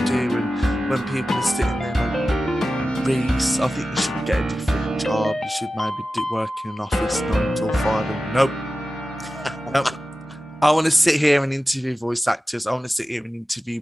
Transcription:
Already playing: G2 F3 G#3 B3 D4 F4 G#4
0.00 B3
0.13 G1
0.29 G#3 B3 D4 F4, closed hi-hat
0.63 G1, kick, closed hi-hat
0.96 closed hi-hat
1.29 F3 B3 D4 G#4 B5, snare, closed hi-hat
1.45 G#3 B3 F4 G5, snare
1.62 F1 G5, kick, closed hi-hat
1.81 F5
1.94 C2 D#3 A#3 D4 A#4 F5, kick, closed hi-hat
2.11 D#3 A#3 D4 C5
2.28 D#2 G4, kick, closed hi-hat
2.48 F4
2.61 C3 D#3 A#3 C4 D4 G4, snare, closed hi-hat
2.79 C2
2.95 D#3 A#3 C4 D4, closed hi-hat
3.29 C2, kick, closed hi-hat
3.63 closed hi-hat
3.97 D#3 A#3 D4 G4, snare, closed hi-hat
4.15 D#3 A#3 D4, snare
4.32 A#1, kick, closed hi-hat
4.52 snare
4.67 C2 D#3 A#3 D4, kick, closed hi-hat, crash
4.86 D#3 A#3 D4
5.06 C5
5.25 D#5
5.42 G5
5.80 C6
6.18 C6
6.92 C#2 F3 G#3 B3 C#4 F4 G#4 C5, kick, snare, closed hi-hat
7.12 F3 B3 D#4 A#4, snare
7.33 B1 C5, kick, closed hi-hat
7.69 D#3
7.73 C2 A#3 D4 A#4, kick, crash
7.79 D4
7.84 G4

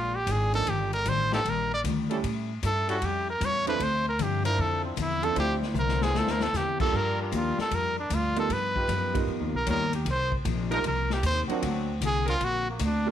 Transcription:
Already playing: A#1 A#2 G#3 D4 F4
0.15 G4
0.27 G#1 A#2 G#3 D4 F4, kick, hi-hat pedal, ride
0.31 G#4
0.53 F3 A#3 D4 D#4 A4 A#4, ride
0.66 G1 D#3 G3 D4 F4 G4, kick, ride
0.93 A#4, ride
1.06 A1 D#3 G3 D4 F4 C5, kick, hi-hat pedal, ride
1.31 F3 D4 D#4 G4 A4, snare
1.45 A#1 D#3 G3 D4 F4, kick, ride
1.50 A#4
1.74 D5
1.84 D2 D#3 G3 D4 F4, kick, hi-hat pedal, ride
2.09 G3 A3 C#4 E4 G4 A4, ride
2.24 A2 G3 C#4 E4, kick, ride
2.63 G2 A2 G3 C#4 E4 A4, kick, hi-hat pedal, ride
2.89 G3 C#4 E4 F#4 A4, ride
3.02 F2 A2 G3 C#4 E4 G4, kick, ride
3.30 A#4
3.41 E2 A2 G3 C#4 E4, kick, hi-hat pedal, ride
3.45 C#5
3.66 F3 C4 D4 E4 A4 B4 C5, ride
3.80 D2 D3 F3 C4 E4 C5, kick, ride
4.09 A#4
4.19 G2 D3 F3 C4 E4 G4, kick, hi-hat pedal, ride
4.45 F3 D4 E4 A#4 C5, ride
4.57 F2 D3 F3 C4 E4, kick
4.61 A4
4.85 C4
4.96 E2 D3 F3 C4 E4, kick, hi-hat pedal, ride
5.01 E4
5.22 F3 C4 D4 E4 A4, ride
5.35 D2 D3 F3 C4 D4 E4 C5, kick, ride
5.40 G4
5.62 snare
5.74 C2 D3 F3 C4 E4, hi-hat pedal
5.79 A#4
5.88 snare
6.01 G#4, snare
6.13 D2 D3 F3 C4 E4, snare
6.18 A4
6.27 A#4, snare
6.40 A4, snare
6.53 E2 D3 F3 C4 E4 G4, snare, hi-hat pedal
6.80 G3 A#3 D4 F4 A4, kick, crash
6.92 G2 F3 G3 A#3 D4 F4 A#4, kick
6.96 A#4
7.22 D4
7.32 D#2 G2 F3 A#3 D4, kick, hi-hat pedal, ride
7.36 F4
7.58 A4, muted upright bass stroke, snare
7.70 F2 G2 F3 A#3 D4, kick, ride
7.75 A#4
7.99 D4
8.10 D2 G2 F3 A#3 D4, kick, hi-hat pedal, ride
8.14 F4
8.36 G3 B3 D#4 F4 A4 A#4, ride
8.49 G2 F3 B3 D#4, kick, ride
8.53 B4
8.75 D#4 F4 G4 B4, kick
8.87 F#2 G2 F3 B3 D#4, kick, hi-hat pedal, ride
9.14 G3 B3 D#4 F4 A#4, kick, ride
9.27 F2 G2 F3 B3 D#4, kick
9.40 D#2
9.53 B1 A#4
9.67 D#2 G2 F3 G3 B3 D#4 F4 A#4 C#5, kick, hi-hat pedal, ride
9.93 G4, ride
10.05 C2 C3 F3 A#3 D#4, kick, ride
10.10 C5
10.32 kick
10.45 A#1 C3 F3 A#3 D#4, kick, hi-hat pedal, ride
10.70 F3 G3 D4 D#4 F4 A#4, ride
10.84 C2 C3 F3 A#3 D#4 A#4, kick, ride
11.10 G4, snare
11.23 D#2 C3 F3 A#3 D#4 C5, kick, hi-hat pedal, ride
11.48 F#3 C4 D4 F4 F#4 A#4, muted upright bass stroke, ride
11.62 D2 D3 A#3 C4 F#4, kick, ride
12.01 C2 D3 A#3 C4 F#4, kick, hi-hat pedal, ride
12.06 G#4
12.26 F#3 C4 D4 F4 A#4, ride
12.40 A#1 D3 A#3 C4 F#4, kick, ride
12.44 F#4
12.70 A#3
12.79 D2 D3 A#3 C4 F#4, kick, hi-hat pedal, ride
12.85 D4
13.06 G3 A#3 D4 F4 A4

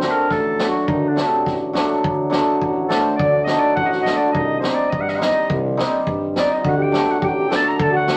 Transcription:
Already playing: C4 C5
0.01 F#3 A3 D4, snare
0.11 A#4
0.30 A1 A3 A4, kick, snare
0.59 F#3 A3 D4, snare
0.68 F#3 F#4
0.88 D2 D#3 D#4, kick
1.08 D3 D4
1.16 F#3 A3 D4, snare
1.28 C3 C4
1.46 A1, kick, snare
1.73 F#3 A3 D4, snare
2.04 D2, kick
2.30 F#3 A3 D4, snare
2.61 A1, kick
2.88 F#3 A3 D4 A4, snare
3.01 C5
3.16 D2 D5, kick
3.21 D4
3.44 F#3 A3 D4 D#5, snare
3.50 D#4
3.59 D5
3.75 A1 F#4 F#5, kick
3.85 D#5 F#5
3.92 snare
4.02 F#3 A3 D4 D#5, snare
4.17 D5
4.32 C2 D#4 D#5, kick
4.60 G3 C4 D#4 C5, snare
4.65 C4
4.74 D5
4.90 G2 D#5, kick
5.01 F#5
5.08 D#5, snare
5.15 G3 C4 D#4 F#5
5.21 D#4 D#5, snare
5.50 C2, kick
5.77 G3 C4 D#4, snare
6.06 G2, kick
6.36 G3 C4 D4 D#4 D5, snare
6.51 D#4 D#5
6.63 D2 F#4, kick
6.68 F#5
6.78 G4
6.82 G5
6.92 F#3 A3 D4, snare
7.08 F#4 F#5
7.21 A1 G4, kick
7.25 F#4 G5
7.34 G4
7.49 F#3 A3 D4 A4, snare
7.56 A5
7.68 A#5
7.78 D2 A4 A#5, kick
7.82 A5
7.93 F#4 F#5
8.07 F#3 A3 D4, snare

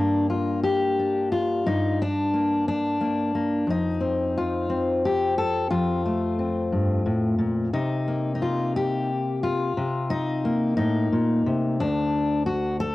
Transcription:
Already playing: G2 A#3 D4
0.30 F4
0.64 G4
0.99 D4
1.32 F4
1.66 G2 D#4
2.02 D4
2.34 A#3
2.68 D4
3.01 A#3
3.35 A#3
3.67 F2 D#4
4.01 C4
4.38 F4
4.70 C4
5.05 G4
5.38 A4
5.71 F2 F4
6.06 A3
6.39 C4
6.72 G2
7.06 A2
7.38 A#2
7.73 C3 D#4
8.08 A#3
8.35 D#4
8.42 F4
8.76 G4
9.43 F4
9.77 C3
10.10 D#4
10.45 A#3
10.77 A2 D#4
11.12 A#2
11.46 C3
11.80 D2 D4
12.46 F#4
12.80 A4

